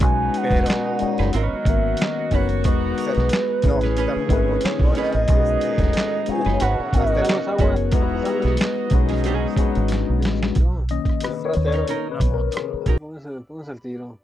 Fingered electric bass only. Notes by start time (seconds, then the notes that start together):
0.02 B1
0.51 E1
1.02 muted fingered electric bass stroke
1.20 F#1
1.35 G#1
1.66 G#1
2.32 F#1
2.66 E1
3.17 B1
3.65 A1
4.16 muted fingered electric bass stroke
4.30 G#1
4.64 muted fingered electric bass stroke
4.80 B1
5.15 A1
5.30 B1
5.79 E1
6.29 muted fingered electric bass stroke
6.46 F#1
6.62 G#1
6.94 G#1
7.60 F#1
7.93 E1
8.45 B1
8.92 B1
9.58 muted fingered electric bass stroke
9.77 G#1
10.10 B1
10.25 A1
10.57 B1
11.57 D#2
12.21 B1
12.74 muted fingered electric bass stroke
12.87 B1